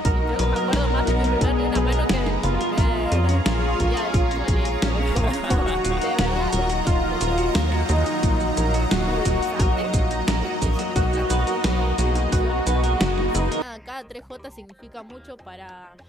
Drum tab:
HH |x-xxx-xxx-xxx-xx|x-xxx-xxxxxxx-xx|x-xxx-xxx-xxx-xx|x-xxx-xxx-xxx-xx|
SH |----------------|----------------|xxxxx-xxx-xxx-xx|xxxxx-xxx-xxx-xx|
SD |----o-------oo--|----o-------o---|----o-------oo--|----o-------o---|
BD |o-------o-------|o-----o-o-o---o-|o-------o-------|o-----o-o-o---o-|

HH |x-xxx-xxx-xxx-xx|
SH |xxxxx-xxx-xxx-xx|
SD |----o-------oo--|
BD |o-------o-------|